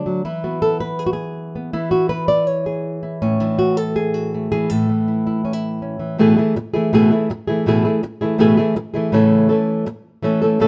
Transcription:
Already playing: D3 A3 D4 F#4
0.06 F#3
0.25 E3 E4
0.44 B3 F#4
0.62 A4
0.80 B4
0.99 G#4
1.06 F#4
1.13 G#4
1.56 B3
1.73 E3 E4
1.91 E4 F#4
2.09 B4
2.28 D5
2.47 C#5
2.66 G#4
3.03 E4
3.22 A2 C#4
3.40 E3 D4
3.59 F#4
3.77 A4
3.96 G#4
4.14 F#4
4.34 A3
4.52 E3 G#4
4.70 A2 A4
4.89 E3
5.08 E4
5.27 E4
5.45 C#4
5.53 E4
5.82 C#4
5.99 E3
6.18 A2 B2 E3 A3 E4 G#4
6.36 E3 A3 E4 G#4
6.56 muted nylon-string guitar stroke
6.74 E3 A3 E4 G#4
6.93 A2 B2 E3 A3 E4 G#4
7.11 E3 A3 E4 G#4
7.30 muted nylon-string guitar stroke
7.48 E3 A3 E4 G#4
7.66 A2 B2 E3 A3 E4 G#4
7.85 E3 A3 E4 G#4
8.03 muted nylon-string guitar stroke
8.21 E3 A3 E4 G#4
8.38 A2 B2 E3 A3 E4 G#4
8.57 E3 A3 E4 G#4
8.76 muted nylon-string guitar stroke
8.94 E3 A3 E4 G#4
9.12 A2 C#3 E3 A3 C#4 A4
9.49 E3 A3 C#4 A4
9.86 muted nylon-string guitar stroke
10.23 E3 A3 C#4 A4
10.42 E3 A3 C#4 A4
10.59 A2 C#3 E3 A3 C#4 A4

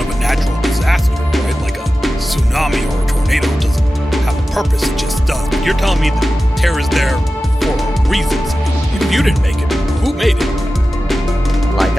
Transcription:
Already playing: D#1 D3 A3 D4 F4
0.03 snare
0.12 F1, closed hi-hat, open hi-hat
0.29 snare, closed hi-hat
0.33 snare, closed hi-hat
0.38 snare, closed hi-hat
0.46 A1, snare, closed hi-hat
0.55 closed hi-hat
0.64 snare, closed hi-hat
0.81 kick, closed hi-hat, open hi-hat
0.99 D2, kick, closed hi-hat
1.07 closed hi-hat
1.16 closed hi-hat
1.34 snare, closed hi-hat
1.42 closed hi-hat
1.51 D2, cross-stick, closed hi-hat, open hi-hat
1.60 kick, snare
1.69 closed hi-hat
1.86 kick, snare, closed hi-hat
1.95 closed hi-hat
2.03 D#1, snare, closed hi-hat
2.12 closed hi-hat
2.21 open hi-hat
2.30 cross-stick
2.38 kick, closed hi-hat
2.47 closed hi-hat
2.56 D#1, closed hi-hat
2.73 snare, closed hi-hat
2.82 snare
2.91 F1, closed hi-hat, open hi-hat
3.08 closed hi-hat
3.17 snare
3.25 D2, kick, snare, closed hi-hat
3.34 snare
3.43 snare, closed hi-hat
3.60 kick, closed hi-hat, open hi-hat
3.78 D2 A4, kick, closed hi-hat
3.87 closed hi-hat
3.95 closed hi-hat
4.13 snare, closed hi-hat
4.21 closed hi-hat
4.30 D2, cross-stick, closed hi-hat, open hi-hat
4.39 kick, snare
4.48 closed hi-hat
4.65 kick, snare, closed hi-hat
4.74 closed hi-hat
4.82 D#1, snare, closed hi-hat
4.91 closed hi-hat
5.00 open hi-hat
5.09 cross-stick
5.17 kick, closed hi-hat
5.26 closed hi-hat
5.35 D#1, closed hi-hat
5.52 snare, closed hi-hat
5.61 snare
5.70 F1, closed hi-hat, open hi-hat
5.87 snare, closed hi-hat
5.92 snare, closed hi-hat
5.96 snare, closed hi-hat
6.05 A1, snare, closed hi-hat
6.13 closed hi-hat
6.22 snare, closed hi-hat
6.39 kick, closed hi-hat, open hi-hat
6.57 D2, kick, closed hi-hat
6.66 closed hi-hat
6.74 closed hi-hat
6.92 snare, closed hi-hat
7.01 closed hi-hat
7.09 D2, cross-stick, closed hi-hat, open hi-hat
7.18 kick, snare
7.27 closed hi-hat
7.44 kick, snare, closed hi-hat
7.53 closed hi-hat
7.62 D#1, snare, closed hi-hat
7.70 closed hi-hat
7.79 snare, closed hi-hat, open hi-hat
7.88 cross-stick
7.96 kick, closed hi-hat, noise sweep
8.05 snare, closed hi-hat
8.14 D#1, closed hi-hat
8.23 closed hi-hat
8.31 snare, closed hi-hat
8.49 D2, closed hi-hat, open hi-hat
8.66 closed hi-hat, high tom
8.75 closed hi-hat, high tom
8.84 kick, snare, closed hi-hat
8.92 snare, mid tom
9.01 D2, snare, closed hi-hat, mid tom
9.10 snare
9.19 kick, cross-stick, closed hi-hat, mid tom, open hi-hat
9.27 mid tom
9.36 D2 D4 F4, kick, closed hi-hat
9.45 closed hi-hat
9.53 closed hi-hat
9.71 F4, snare, closed hi-hat
9.80 closed hi-hat
9.88 D2 D4, cross-stick, closed hi-hat, open hi-hat
9.97 kick, snare
10.06 closed hi-hat
10.23 F4, kick, snare, closed hi-hat
10.32 closed hi-hat
10.41 D#1 D4, snare, closed hi-hat
10.49 closed hi-hat
10.58 open hi-hat
10.67 cross-stick
10.75 F4, kick, closed hi-hat
10.84 closed hi-hat
10.93 D#1 D4, closed hi-hat
11.10 snare, closed hi-hat
11.19 snare
11.28 F1 F4, closed hi-hat, open hi-hat
11.45 D4, snare, closed hi-hat
11.50 snare, closed hi-hat
11.54 snare, closed hi-hat
11.63 A1, snare, closed hi-hat
11.71 closed hi-hat
11.80 F4, snare, closed hi-hat

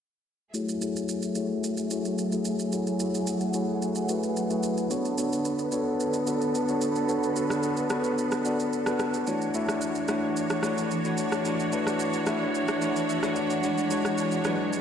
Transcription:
0.54 F#3 A3 E4 F#4 G#4 C#5 E5, shaker
0.69 shaker
0.81 A3 E4 F#4 G#4 C#5, shaker
0.96 shaker
1.09 shaker
1.22 shaker
1.35 A3 E4 F#4 G#4 C#5, shaker
1.64 shaker
1.77 shaker
1.90 A3 E4 F#4 G#4 C#5, shaker
2.05 shaker
2.18 shaker
2.32 A3 E4 F#4 G#4 E5, shaker
2.45 shaker
2.59 shaker
2.72 A3 E4 F#4 G#4 C#5 F#5, shaker
2.87 shaker
2.99 A3 E4 F#4 G#4 E5, shaker
3.15 shaker
3.27 shaker
3.41 shaker
3.54 A3 E4 F#4 G#4 C#5, shaker
3.82 shaker
3.95 shaker
4.09 A3 E4 F#4 G#4 B4, shaker
4.23 shaker
4.37 shaker
4.50 A3 E4 F#4 G#4 B4, shaker
4.63 shaker
4.77 shaker
4.90 D3 B3 D4 F#4 A4 B4 C#5, shaker
5.05 shaker
5.17 B3 D4 F#4 A4 C#5, shaker
5.33 shaker
5.45 shaker
5.59 shaker
5.72 B3 D4 F#4 A4 C#5, shaker
6.00 shaker
6.13 shaker
6.27 B3 D4 F#4 A4 B4, shaker
6.41 shaker
6.55 shaker
6.68 B3 D4 F#4 A4 C#5, shaker
6.81 shaker
6.96 shaker
7.08 B3 D4 F#4 A4 C#5, shaker
7.23 shaker
7.36 B3 D4 F#4 A4 B4, shaker
7.50 cross-stick, shaker
7.63 shaker
7.77 shaker
7.90 B3 D4 F#4 A4 B4, cross-stick, shaker
8.04 shaker
8.18 shaker
8.32 cross-stick, shaker
8.45 B3 D4 F#4 A4 D5, shaker
8.60 shaker
8.73 shaker
8.86 B3 D4 F#4 A4 B4, cross-stick, shaker
8.99 cross-stick, shaker
9.14 shaker
9.27 E3 A3 D4 E4 F#4 C#5, shaker
9.42 shaker
9.54 A3 D4 E4 F#4 E5, shaker
9.69 cross-stick, shaker
9.81 shaker
9.95 shaker
10.08 A3 D4 E4 F#4 C#5, cross-stick, shaker
10.37 shaker
10.50 cross-stick, shaker
10.63 A3 D4 E4 F#4 C#5, cross-stick, shaker
10.78 shaker
10.91 shaker
11.05 A3 D4 E4 F#4 C#5, shaker
11.17 shaker
11.32 cross-stick, shaker
11.45 A3 D4 E4 F#4 C#5, shaker
11.60 shaker
11.72 A3 D4 E4 F#4 B4, shaker
11.87 cross-stick, shaker
12.00 shaker
12.13 shaker
12.26 A3 D4 E4 F#4 E5, cross-stick, shaker
12.55 shaker
12.68 cross-stick, shaker
12.81 A3 D4 E4 F#4 C#5, shaker
12.96 shaker
13.09 E5, shaker
13.23 A3 D4 E4 F#4 C#5, cross-stick, shaker
13.36 F#5, shaker
13.50 shaker
13.63 G#3 D4 E4 F#4 C#5, shaker
13.78 shaker
13.90 G#3 D4 E4 F#4 C#5, shaker
14.05 cross-stick, shaker
14.18 shaker
14.31 shaker
14.44 F#3 D4 E4 F#4 B4, cross-stick, shaker
14.51 G#3
14.73 shaker

